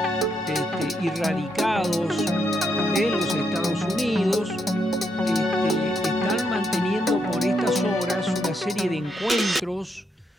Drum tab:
TB |--x--xx--xx--xx-|--x--xx--xx--xx-|--x--xx--xx--xx-|--x--xx--xx--xx-|
SD |----------------|----------------|----------------|----------------|

TB |--x--xx--xx--xx-|--x--xx--xx--xx-|-xx--xx---------|
SD |----------------|----------------|------------oo-o|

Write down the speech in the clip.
este, y radicados en los Estados Unidos, este, están manteniendo por estas horas una serie de encuentros